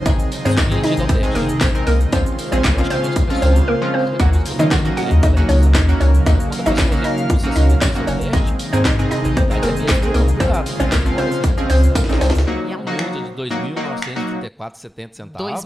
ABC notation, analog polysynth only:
X:1
M:4/4
L:1/16
Q:1/4=116
K:Ebdor
V:1 name="Analog polysynth"
[E,A,CEA]2 z [E,A,CEA] z [E,A,CEA]2 z2 [E,A,CEA]2 z2 [E,A,CEB]2 z | [F,A,CDF]2 z [F,A,CDA] z [F,A,CDF]2 z2 [F,A,CDF]2 z2 [F,A,CDF]2 z | [G,B,DEG]2 z [G,B,DEF] z [G,B,DEG]2 z2 [G,B,DEG]2 z2 [G,B,DEG]2 z | [G,B,DEG]2 z [G,B,DEG] z [G,B,DEG]2 z2 [G,B,DEG]2 z2 [G,B,DEG]2 z |
[E,A,CEA]2 z [E,A,CEA] z [E,A,CEA]2 z2 [E,A,CEA]2 z2 [E,A,CEA]2 z | [F,A,CDF]2 z [F,A,CDF] z [F,A,CDF]2 z2 [F,A,CDA]2 z2 [F,A,CDE]2 z | [G,B,EG]2 z [G,B,EG]3 z2 [G,B,EG] z [G,B,EG]2 z [G,B,EG]2 z |]